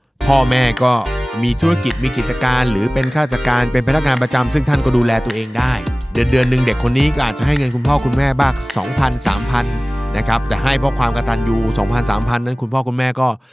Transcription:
0.20 G1 D4 F4 G4 A#4
0.63 F1
0.77 finger snap
1.05 G1 D4 F4 G4 A#4
1.48 G1
1.62 G2 D4 F4 G4 C5
1.90 G1, finger snap
2.04 D4 F4 G4 A4
2.19 D#1 C4 D#4 G4 A#4
2.47 D#1
2.89 F1
3.03 finger snap
3.32 D#1 C4 D#4 G4 A#4
3.60 D#1
3.88 F1 C4 D#4 G4 A#4
4.17 finger snap
4.31 C4 D#4 G4 A4
4.45 A1
4.73 D1 C4 D4 F4 A#4, kick, closed hi-hat
4.88 closed hi-hat
5.02 closed hi-hat
5.16 D1, closed hi-hat
5.30 finger snap, closed hi-hat
5.44 closed hi-hat
5.58 F1 C4 D4 F4 G4, kick, closed hi-hat
5.73 closed hi-hat
5.87 kick, closed hi-hat
6.01 D1, closed hi-hat
6.15 D2 C4 D4 F4 A#4, kick, closed hi-hat
6.29 closed hi-hat
6.43 D1, finger snap, closed hi-hat
6.57 C4 D4 F4 A#4, closed hi-hat
6.72 A1, closed hi-hat
6.86 closed hi-hat
7.00 D1 A3 D4 F4 A4, kick, closed hi-hat
7.14 closed hi-hat
7.28 closed hi-hat
7.42 D1, kick, closed hi-hat
7.56 finger snap, closed hi-hat
7.71 closed hi-hat
7.85 F1 A3 D4 F4 A4, kick, closed hi-hat
7.99 closed hi-hat
8.13 D1, kick, closed hi-hat
8.27 closed hi-hat
8.41 D1 A3 D4 F4 A4, kick, closed hi-hat
8.56 closed hi-hat
8.70 finger snap, closed hi-hat
8.84 A3 D4 F4 A4, closed hi-hat
8.98 D1, kick, closed hi-hat
9.12 closed hi-hat
9.26 G1 A#3 D4 F4 G4, kick, snare, crash

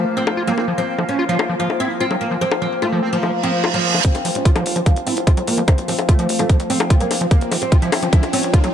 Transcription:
Already playing: F3 A#3 F4 C5 F5
0.17 C4
0.27 high bongo
0.37 F4
0.47 F#3 A#3 C4
0.58 C4, high bongo
0.68 F3
0.78 F3 C4
0.98 F3, high bongo
1.09 C#4
1.19 F4
1.29 F3 F4
1.39 high bongo
1.49 F3
1.60 F3 F4
1.70 high bongo
1.80 C4 E4
2.00 C4 F4
2.11 F#3, high bongo
2.21 A#3
2.31 F3
2.41 F3 C4
2.52 high bongo
2.62 F3 C4
2.82 A3 F4, high bongo
2.92 F3
3.03 C4
3.13 F3
3.23 F3, reverse cymbal, high bongo
3.43 F3 C4
3.64 F4, high bongo
3.74 F3 F#3
3.94 F3, high bongo
4.05 F3 C4, kick, closed hi-hat, riser
4.15 F1, closed hi-hat, high bongo
4.25 F1 F3, open hi-hat
4.35 F1 C#4, closed hi-hat
4.45 F4, kick, closed hi-hat
4.56 F1 F3 F4, closed hi-hat, high bongo
4.66 F1, open hi-hat
4.76 F1 F3, closed hi-hat
4.86 F3 F4, kick, closed hi-hat, high bongo
4.96 F1, closed hi-hat
5.07 F1 C4 E4, open hi-hat
5.17 F1, closed hi-hat
5.27 C4 F4, kick, closed hi-hat, high bongo
5.37 F2 F#3, closed hi-hat
5.47 F2 A#3, open hi-hat
5.58 F2 F3
5.68 F3 C4, kick, closed hi-hat, high bongo
5.78 F1, closed hi-hat
5.88 F1 F3 C4, open hi-hat
5.98 F1, closed hi-hat, high bongo
6.09 A3 F4, kick, closed hi-hat
6.19 F1 F3, closed hi-hat
6.29 F1, open hi-hat
6.39 F1 F3 A3, closed hi-hat, high bongo
6.49 F3, kick, closed hi-hat
6.60 F2, closed hi-hat
6.70 F2 C4, open hi-hat
6.80 F2, closed hi-hat, high bongo
6.90 F4, kick, closed hi-hat
7.00 A1 F#3 A#3, closed hi-hat
7.11 A1, open hi-hat, high bongo
7.21 A1 F3, closed hi-hat
7.31 F3 A#3, kick, closed hi-hat
7.41 F1, closed hi-hat
7.51 F1 F3, open hi-hat, high bongo
7.62 F1 C4, closed hi-hat
7.72 F4, kick, closed hi-hat
7.82 F1 F3 E4, closed hi-hat
7.92 F1, open hi-hat, high bongo
8.03 F3, closed hi-hat
8.13 F3 E4, kick, closed hi-hat
8.23 F1, closed hi-hat, high bongo
8.33 C4 C#4, open hi-hat
8.43 F1, closed hi-hat
8.54 A#3 F4, kick, closed hi-hat
8.64 F2 F#3, closed hi-hat, high bongo

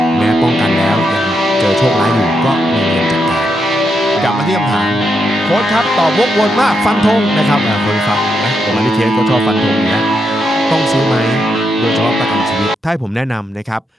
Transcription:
Already playing: E2 B3
0.18 E3
0.47 G3
0.75 E4
1.04 G4
1.31 G3
1.60 E4
1.88 E2
2.46 E3
2.73 G3
3.02 E4
3.30 G4
3.58 G3
3.87 E4
4.15 G#2
4.72 G#3
5.01 C4
5.28 D#4
5.57 G#4
5.85 C4
6.14 D#4
6.43 G#2
6.99 G#3
7.28 C4
7.57 D#4
7.86 G#4
8.14 C4
8.43 D#4
8.71 A2
9.27 A3
9.56 C#4
9.85 E4
10.13 A4
10.41 C#4
10.70 E4
10.98 A2
11.55 A3
11.83 C#4
12.11 E4
12.40 A4
12.68 C#4

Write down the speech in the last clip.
แม้ป้องกันแล้วยังเจอโชคร้ายอยู่ก็มีเงินจัดการกลับมาที่คำถามโค้ดครับ ตอบวกวนมากฟันธงนะครับคนฟังนะเดอะมันนี่เคสก็ชอบฟันธงอยู่แล้วต้องซื้อไหมโดยเฉพาะประกันชีวิต ถ้าให้ผมแนะนำนะครับ